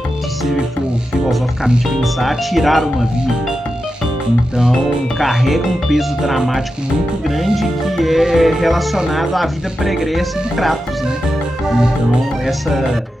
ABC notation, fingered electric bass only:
X:1
M:4/4
L:1/8
Q:1/4=166
K:Gm
V:1 name="Fingered electric bass" clef=bass
D,,4 F,, C,, A,,, G,,, | G,,,4 B,,, z B,,,2 | G,,,4 B,,, z B,,,2 | F,,,4 A,,, z A,,,2 |
D,,4 G,,, z B,,,2 | D,,4 D,, A,,, A,,,2 | D,,4 D,, A,,, A,,,2 | G,,,4 G,,, D,, D,,2 |
G,,,4 G,,, D,, D,,2 |]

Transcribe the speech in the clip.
se você for filosoficamente pensar, tirar uma vida. Então, carrega um peso dramático muito grande que é relacionado à vida pregressa do Kratos, né? Então, essa,